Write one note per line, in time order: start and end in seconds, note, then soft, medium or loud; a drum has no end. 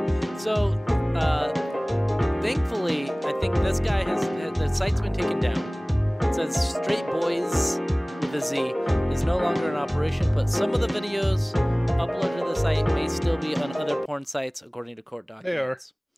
0.00 0.87 F3 medium
0.00 0.90 G#3 medium
0.00 0.89 C4 medium
0.00 0.90 D#4 medium
0.00 0.90 F#4 medium
0.00 0.90 G4 loud
0.08 kick medium
0.08 closed hi-hat medium
0.22 cross-stick medium
0.22 snare loud
0.22 closed hi-hat medium
0.40 closed hi-hat soft
0.55 0.72 G#1 medium
0.55 kick medium
0.55 closed hi-hat medium
0.87 1.32 A#1 loud
0.87 1.20 F3 medium
0.87 1.20 A#3 medium
0.87 1.21 C4 medium
0.87 1.21 C#4 medium
0.87 1.21 G#4 medium
0.87 kick loud
0.87 closed hi-hat loud
1.21 1.40 C5 medium
1.21 1.40 F5 medium
1.21 kick medium
1.21 closed hi-hat medium
1.41 1.55 A#4 medium
1.41 1.55 D#5 medium
1.55 1.74 G#4 medium
1.55 1.74 C#5 medium
1.55 cross-stick medium
1.55 snare loud
1.55 closed hi-hat medium
1.74 1.88 G4 medium
1.74 1.88 C5 medium
1.88 2.16 G#1 loud
1.88 2.07 F4 medium
1.88 2.07 A#4 medium
1.88 closed hi-hat medium
2.08 2.20 D#4 medium
2.08 2.40 G#4 medium
2.08 closed hi-hat soft
2.19 2.49 D#2 loud
2.19 2.48 F3 loud
2.19 2.49 A#3 medium
2.19 2.49 C#4 medium
2.19 2.50 D#4 medium
2.19 2.50 G4 loud
2.19 kick loud
2.19 closed hi-hat medium
2.55 kick medium
2.55 closed hi-hat medium
2.75 snare soft
2.75 closed hi-hat medium
2.89 cross-stick medium
2.89 snare loud
2.89 closed hi-hat medium
3.07 3.22 A#4 medium
3.07 3.22 D#5 medium
3.07 closed hi-hat soft
3.22 3.41 G4 medium
3.22 3.41 C5 medium
3.22 closed hi-hat medium
3.41 3.53 F#2 medium
3.41 3.73 F4 medium
3.41 3.73 A#4 medium
3.53 3.99 F1 medium
3.53 3.86 F3 medium
3.53 3.86 G#3 medium
3.53 3.87 C4 medium
3.53 3.87 D#4 medium
3.53 3.88 G4 medium
3.53 kick loud
3.53 closed hi-hat loud
3.87 kick medium
3.87 closed hi-hat medium
4.06 4.79 F3 medium
4.06 4.80 G#3 medium
4.06 4.80 C4 medium
4.06 4.80 D#4 medium
4.06 4.14 F#4 medium
4.16 4.84 G4 medium
4.22 cross-stick medium
4.22 snare loud
4.22 closed hi-hat medium
4.55 4.83 F1 medium
4.55 closed hi-hat medium
4.75 closed hi-hat medium
4.87 5.15 G#1 medium
4.87 kick loud
4.87 closed hi-hat medium
5.20 5.84 F3 medium
5.20 5.85 G#3 medium
5.20 5.85 C4 medium
5.20 5.86 D#4 medium
5.20 5.86 G4 loud
5.20 closed hi-hat medium
5.41 kick loud
5.41 closed hi-hat medium
5.55 cross-stick medium
5.55 snare loud
5.55 closed hi-hat medium
5.73 closed hi-hat soft
5.89 6.05 G#1 medium
5.89 kick medium
5.89 closed hi-hat medium
6.20 6.53 F3 medium
6.20 6.53 A#3 medium
6.20 6.54 C4 medium
6.20 6.54 C#4 medium
6.20 6.55 G#4 medium
6.20 kick loud
6.20 closed hi-hat loud
6.54 6.74 C5 medium
6.54 6.73 F5 medium
6.54 kick medium
6.54 closed hi-hat medium
6.75 6.88 A#4 medium
6.75 6.88 D#5 medium
6.89 7.07 G#4 medium
6.89 7.07 C#5 medium
6.89 cross-stick loud
6.89 snare loud
6.89 closed hi-hat loud
7.08 7.22 G4 medium
7.08 7.21 C5 medium
7.22 7.41 F4 medium
7.22 7.40 A#4 medium
7.22 closed hi-hat medium
7.42 7.54 D#4 soft
7.42 7.73 G#4 medium
7.52 7.81 F3 loud
7.52 7.82 A#3 medium
7.52 7.82 C#4 medium
7.52 7.83 D#4 medium
7.52 7.83 G4 loud
7.52 kick loud
7.52 closed hi-hat medium
7.88 kick loud
7.88 closed hi-hat medium
8.08 snare soft
8.08 closed hi-hat medium
8.22 cross-stick medium
8.22 snare loud
8.22 closed hi-hat medium
8.40 8.55 A#4 medium
8.40 8.55 D#5 medium
8.40 closed hi-hat soft
8.55 8.75 G4 medium
8.55 8.75 C5 medium
8.55 closed hi-hat medium
8.75 9.07 F4 medium
8.75 9.06 A#4 medium
8.86 9.32 F1 loud
8.86 9.19 F3 medium
8.86 9.20 G#3 medium
8.86 9.20 C4 medium
8.86 9.21 D#4 medium
8.86 9.21 G4 medium
8.86 kick loud
8.86 closed hi-hat loud
9.21 kick medium
9.21 closed hi-hat medium
9.39 10.13 F3 medium
9.39 10.13 G#3 medium
9.39 10.13 C4 medium
9.39 10.14 D#4 medium
9.39 9.48 F#4 medium
9.50 10.18 G4 medium
9.55 cross-stick loud
9.55 snare loud
9.55 closed hi-hat medium
9.88 10.16 F1 medium
9.88 closed hi-hat medium
10.09 closed hi-hat medium
10.21 10.49 G#1 medium
10.21 kick loud
10.21 closed hi-hat medium
10.53 11.18 F3 medium
10.53 11.18 G#3 medium
10.53 11.19 C4 medium
10.53 11.19 D#4 medium
10.53 11.20 G4 medium
10.53 closed hi-hat medium
10.75 kick medium
10.75 closed hi-hat medium
10.89 cross-stick medium
10.89 snare loud
10.89 closed hi-hat medium
11.07 closed hi-hat soft
11.22 11.38 G#1 medium
11.22 kick medium
11.22 closed hi-hat medium
11.54 11.99 A#1 loud
11.54 11.86 F3 medium
11.54 11.87 A#3 medium
11.54 11.87 C4 medium
11.54 11.88 C#4 medium
11.54 11.88 G#4 medium
11.54 kick loud
11.54 closed hi-hat loud
11.88 12.07 C5 medium
11.88 12.07 F5 medium
11.88 kick medium
11.88 closed hi-hat medium
12.08 12.22 A#4 medium
12.08 12.22 D#5 medium
12.22 12.41 G#4 medium
12.22 12.41 C#5 medium
12.22 cross-stick medium
12.22 snare loud
12.22 closed hi-hat medium
12.41 12.55 G4 medium
12.41 12.55 C5 medium
12.55 12.83 G#1 medium
12.55 12.74 F4 medium
12.55 12.74 A#4 medium
12.55 closed hi-hat medium
12.75 12.87 D#4 medium
12.75 13.07 G#4 medium
12.75 closed hi-hat medium
12.86 13.15 D#2 loud
12.86 13.15 F3 loud
12.86 13.15 A#3 medium
12.86 13.16 C#4 medium
12.86 13.16 D#4 medium
12.86 13.17 G4 loud
12.86 kick loud
12.86 closed hi-hat medium
13.22 kick loud
13.22 closed hi-hat medium
13.42 snare soft
13.42 closed hi-hat medium
13.55 cross-stick medium
13.55 snare loud
13.55 closed hi-hat medium
13.73 13.88 A#4 medium
13.73 13.88 D#5 medium
13.73 closed hi-hat soft
13.89 14.06 G4 medium
13.89 14.06 C5 medium
13.89 closed hi-hat medium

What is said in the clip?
So, uh, thankfully, I think this guy has, ha the site's been taken down. It says Straight Boys with a Z is no longer in operation, but some of the videos uploaded to the site may still be on other porn sites, according to court documents.